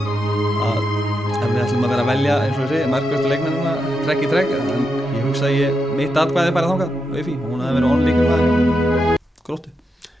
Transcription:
Already playing: G#2
0.08 D#4 G#4 C6
0.48 E4
0.88 D#4
1.29 C4 G#4 G#5
2.51 C#3 C#4 G#4 E5
3.76 D#4 D#5
4.19 E4
4.62 F#4
5.04 E4 G#4 C#5
7.68 E2 G#3 B3 G#4 B4
8.98 E4 G#4 G#5

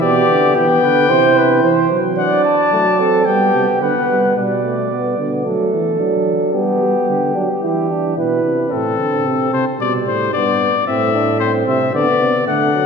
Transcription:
0.01 B2 B3 G4 D5
0.29 D3
0.55 E3 G5
0.83 D3 B4
1.09 C3 E4 C5
1.37 B4
1.63 E3 C5
1.91 F#3
2.18 D4 D5 F#5
2.45 A5
2.73 F#3 A3
2.99 C4 A4
3.25 G3 B3 G4 G5
3.55 C3
3.81 D3 B3 B4 F#5
4.09 G3
4.36 B2 G3 D5
4.64 A3
4.91 B3
5.18 D3 B3
5.45 F#3 A3 A4
5.74 E3
5.99 F#3 D4
6.54 G3 B3 G4
6.82 G3
7.09 D3
7.35 F#3 D4
7.62 E3 E4 G4
7.90 D4
8.17 B2 E4 B4
8.45 C3
8.71 A2 C4 A4
9.00 D3
9.27 C3
9.53 C3 C5
9.80 B2 G3 D5
10.06 A2 C5
10.33 G2 B3 D5
10.87 A2 C4 E5
11.14 D4
11.40 C4 C5
11.68 C3 E5
11.94 D3 B3 D5
12.21 C3
12.47 D3 A3 F#5
12.74 F#3

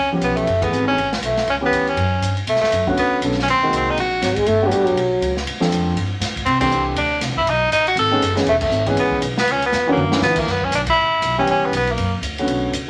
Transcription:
Already playing: C#2 C#4
0.12 F3 B3 C#4 G4
0.20 B1 B3, hi-hat pedal, ride
0.36 A3, ride
0.47 F#1, ride
0.61 E3 A3 B3 G#4, kick, ride
0.71 G#1, hi-hat pedal
0.87 C#4
0.96 A1, ride
1.13 snare, ride
1.21 B1, hi-hat pedal, ride
1.25 A3
1.37 snare, ride
1.47 C#2 C#4, ride
1.61 E3 B3 C#4 G4
1.66 B3
1.72 D2, hi-hat pedal, ride
1.87 C#4, ride
1.96 F#2, ride
2.21 G2, hi-hat pedal, ride
2.37 ride
2.47 B2 A3, ride
2.56 snare
2.61 A3, muted upright bass stroke, snare
2.71 F#2, hi-hat pedal, ride
2.87 D3 A3 B3 C#4 F#4, kick
2.97 D2 B3, ride
3.21 B1 D3 A3 B3 C#4 A4, hi-hat pedal, ride
3.32 snare
3.39 C#4, snare
3.47 D#2 C4, ride
3.63 D#3 G#3 A#3 C4 F#4
3.71 C2, hi-hat pedal, ride
3.77 C4
3.90 D#4
3.96 A#1, ride
4.00 F#4
4.21 G#1 F#3, snare, hi-hat pedal, ride
4.36 G#3, kick, ride
4.46 G1 A3, ride
4.62 A3 B3 D4 F#4 G4
4.67 F#3
4.71 A1 G3, hi-hat pedal, ride
4.85 F#3, ride
4.95 B1, ride
5.21 C#2, hi-hat pedal, ride
5.37 snare
5.46 D2, ride
5.60 F3 A3 C4 D4 A4, snare
5.70 F2, hi-hat pedal, ride
5.94 G2, ride
6.20 A2, snare, hi-hat pedal, ride
6.36 kick, ride
6.46 C3 C4, ride
6.60 E3 A3 C4 D4 G4, kick, crash
6.70 C2, hi-hat pedal
6.95 D2 D4, ride
7.21 C2, snare, hi-hat pedal, ride
7.29 A1
7.36 G1 E4, kick
7.46 B1 D#4, ride
7.71 A1 D#4, hi-hat pedal, ride
7.87 F#4, ride
7.96 G#1 A4, ride
8.11 D#3 A3 B3 C#4 G#4
8.22 F#1, hi-hat pedal, ride
8.35 E3 G#3 B3 C#4 G#4, snare, ride
8.46 E1 A3, ride
8.61 A3, kick, crash
8.69 G#1, hi-hat pedal
8.86 E3 G#3 B3 C#4 G#4, kick, ride
8.95 A1, ride
8.99 B3
9.11 kick
9.20 B1, hi-hat pedal, ride
9.38 B3, snare
9.47 C#2, ride
9.52 C#4
9.62 B3, ride
9.72 E2, snare, hi-hat pedal
9.87 E3 A#3 C#4 D4 F#4
9.92 A#3
9.96 F#2, high tom
10.10 D3 E3 A#3 C#4 D4 E4, snare
10.21 A#2 F#3 B3, snare, hi-hat pedal
10.29 E3
10.36 A#3, kick, crash
10.46 F#2, snare
10.52 B3
10.62 C#4, kick
10.71 B1 D4, hi-hat pedal, ride
10.87 E4, kick, ride
10.96 A1
11.22 B1, hi-hat pedal, ride
11.38 E3 G3 B3 C#4 G4
11.47 C#2 C#4, ride
11.65 B3
11.72 B1, hi-hat pedal, ride
11.76 B3
11.87 ride
11.91 A#3
11.98 F#2, ride
12.21 D2, hi-hat pedal, ride
12.38 D3 A3 B3 C#4 F#4, ride
12.47 B1, ride
12.72 C#2, hi-hat pedal, ride

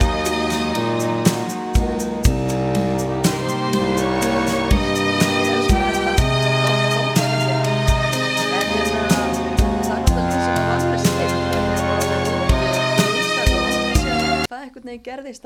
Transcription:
Already playing: D#2 D#3 F#3 A#3 D#4 F#4 D#5 D#6
0.00 kick, shaker
0.25 G#3 F#4, ride, shaker
0.50 snare, ride, shaker
0.75 A#2 A#3, ride
1.00 shaker
1.25 F#4, snare, ride, shaker
1.49 shaker
1.74 C#2 A#3, kick, ride, shaker
2.00 shaker
2.24 C2 C3 G3 A#3 D#4 G4, kick, ride, shaker
2.49 ride, shaker
2.75 G3, ride
2.99 shaker
3.24 D#4 C5 C6, snare, ride, shaker
3.31 A#4
3.39 C5 C6
3.49 shaker
3.72 C2 G3, ride
3.97 C#5 C#6, shaker
4.22 A#3, ride, shaker
4.47 snare, shaker
4.71 G2 G3 D#5 D#6, kick, ride
4.95 shaker
5.14 F#4
5.20 A#3 G4, snare, ride, shaker
5.44 shaker
5.68 C#2 G3 G4 G5, kick, ride, shaker
5.94 shaker
6.17 C3 D#3 G#3 D#4 G#4 D#5 D#6, kick, ride, shaker
6.42 shaker
6.67 G#3, ride
6.91 shaker
7.16 C3 D#4 F5 F6, snare, ride, shaker
7.40 shaker
7.64 G#3 D#5 D#6, ride
7.87 kick, shaker
8.12 C4 G#4, ride, shaker
8.37 snare, ride, shaker
8.61 D#2 G#3, ride
8.85 shaker
9.10 C4 F#4, snare, ride, shaker
9.33 shaker
9.58 D#2 G#3, kick, ride, shaker
9.83 shaker
10.07 F2 F3 F4, kick, ride, shaker
10.31 shaker
10.56 C3, ride
10.79 shaker
11.03 F2 G#4 C5 C6, snare, ride, shaker
11.29 shaker
11.52 G#3, ride
11.71 D#5
11.77 C#5 C#6, shaker
12.00 D#4 G#4, ride, shaker
12.25 ride, shaker
12.49 C3 C4 D#5 D#6, kick, ride
12.73 shaker
12.97 G#4, snare, ride, shaker
13.22 shaker
13.45 C#2 C4, kick, ride, shaker
13.71 shaker
13.95 D#2 D#3 F#3 A#3 C#4 F#4 F5 F6, kick, ride, shaker
14.19 ride, shaker

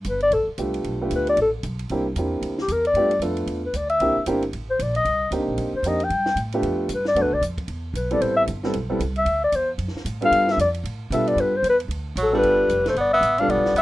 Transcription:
0.04 G1, hi-hat pedal, ride
0.09 B4
0.20 D5, ride
0.31 A1 A4, ride
0.47 muted upright bass stroke
0.58 C2 A3 B3 D4 F4 G4, hi-hat pedal, ride
0.74 ride
0.84 B1, ride
1.01 A3 B3 D4 F4 G4
1.11 D2, hi-hat pedal, ride
1.16 B4
1.27 D5, ride
1.37 A1, ride
1.42 A4
1.63 B1, hi-hat pedal, ride
1.79 ride
1.89 C2 A#3 C4 D4 E4 G4, ride
2.15 E2 A#3 C4 D4 E4 G4, hi-hat pedal, ride
2.41 D2, ride
2.58 G4, snare
2.68 E2 A#4, hi-hat pedal, ride
2.85 D5, ride
2.94 G2 A3 B3 D4 F4 G4, ride
3.11 ride
3.19 F2 A3 B3 D4 F4 A4, hi-hat pedal, ride
3.37 ride
3.46 E2, ride
3.66 B4
3.73 D2 D5, hi-hat pedal, ride
3.89 E5, ride
4.00 C2 A#3 C4 D4 E4 G4, ride
4.17 muted upright bass stroke
4.26 G1 A#3 C4 D4 E4 G4, hi-hat pedal, ride
4.42 ride
4.53 A1, ride
4.70 C5
4.79 A#1 D5, hi-hat pedal, ride
4.95 D#5, ride
5.05 C2, ride
5.31 D2 A#3 C4 D4 D#4 G4, hi-hat pedal, ride
5.40 C2
5.49 A#1
5.57 D#2, ride
5.73 C5, muted upright bass stroke
5.83 F2 A#3 C4 D4 D#4 G4, hi-hat pedal, ride
5.88 D#5
6.00 G5, ride
6.10 G2, ride
6.26 snare
6.36 A2, hi-hat pedal, ride
6.52 A3 B3 D4 F4 G4, ride
6.62 F2, ride
6.89 G2, hi-hat pedal, ride
6.95 B4
7.05 D5, snare
7.15 F#2 A3 B3 D4 F#4 A4, ride
7.22 D2 B4
7.33 B1 D5
7.41 F2, hi-hat pedal, ride
7.58 kick, ride
7.68 E2, ride
7.94 B1 B4, hi-hat pedal, ride
8.11 G3 B3 C4 E4 A4 D5, ride
8.21 A1 C5, ride
8.36 E5
8.47 G1, hi-hat pedal, ride
8.63 G3 B3 C4 E4 A4, snare
8.73 B1, ride
8.89 G3 B3 C4 E4 A4
8.99 C2, hi-hat pedal, ride
9.16 E5, ride
9.25 D2, ride
9.44 D5
9.52 E2 C5, hi-hat pedal, ride
9.78 F#2, ride
9.88 snare
9.95 muted upright bass stroke, snare
10.05 A2, hi-hat pedal, ride
10.21 G3 B3 D4 F4 A4, ride
10.25 F5
10.31 G2, ride
10.48 E5, snare
10.57 F2 D5, hi-hat pedal, ride
10.74 ride
10.84 A2, ride
11.10 B2 G3 B3 D4 F4 A4 E5, hi-hat pedal, ride
11.27 D5, ride
11.36 G2, ride
11.41 B4
11.57 C5
11.63 E2, hi-hat pedal, ride
11.69 B4
11.80 ride
11.88 D2, ride
12.16 A1 F#3, hi-hat pedal, ride
12.23 A4
12.33 G3 B3 D4 F4 A4
12.38 G1 B4
12.43 ride
12.69 F1, hi-hat pedal, ride
12.86 A3 C5, snare, ride
12.95 G1 B3, ride
13.00 D5
13.13 B3 E5
13.21 A1, hi-hat pedal, ride
13.38 G3 B3 D4 F4 A4 F5, ride
13.48 B1 B3 D5, ride
13.57 G1
13.65 F1, snare
13.74 D2 B3, hi-hat pedal, ride
13.78 E5

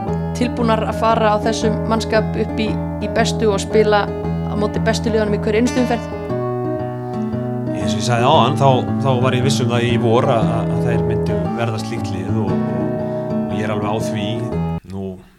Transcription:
0.07 E2 G#4
0.42 D4
0.59 E2
0.92 G#3
1.10 E2
1.43 D4
1.61 E2 G#3
1.97 G#4
2.14 E2 G#4
2.49 D4
2.66 E2
3.01 G#3
3.17 E2
3.52 D4
3.70 E2 G#3
4.07 G#4
4.23 E2 G#4
4.57 D4
4.74 E2
5.08 G#3
5.26 E2
5.58 B3
5.67 D4
5.76 E2 G#3
6.12 G#4
6.29 B2 F#4
6.64 D#4
6.79 B2
7.13 A3
7.32 B2
7.67 D#4
7.80 B2 A3
8.18 F#4
8.34 A2 G4
8.69 C#4
8.88 A2
9.21 G3
9.42 A2
9.74 C#4
9.89 A2 G3
10.24 G4
10.40 E2 E3 G#3 D4 G#4
10.76 D4
10.93 E2
11.28 G#3
11.45 A2 G4
11.79 C#4
11.96 G2
12.28 A2
12.47 B2 D#3 A3 D#4 F#4
12.80 D#4
12.99 B2
13.30 A3
13.50 B2
13.82 D#4
14.00 B2 A3
14.36 F#4
14.52 E2 G#4

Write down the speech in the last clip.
tilbúnar að fara á þessum mannskap upp í, í bestu og spila á móti bestu liðanum í hverju einstumferð eins og ég sagði á hann, þá, þá var ég vissum það í vor að, að þær myndu verða slíkt lið og, og, og ég er alveg á því. Nú,